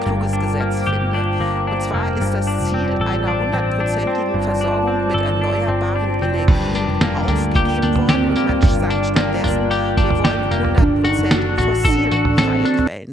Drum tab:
CC |----------------|----------------|----------------|x---------------|
TB |----------------|----------------|----------------|--x-x-x-x-x-x-x-|
SD |----------------|----------------|----------------|----o-------o---|
FT |----------------|----------------|----------------|o-----o----o---o|
BD |----------------|----------------|----------------|o-------o-------|

CC |----------------|----------------|
TB |--x-x-x-x-x-x-x-|--x-x-x-x-x-x-x-|
SD |----o-------o---|----o-------o---|
FT |o-----o----o---o|o-----o----o---o|
BD |o---------o-----|o-------o-------|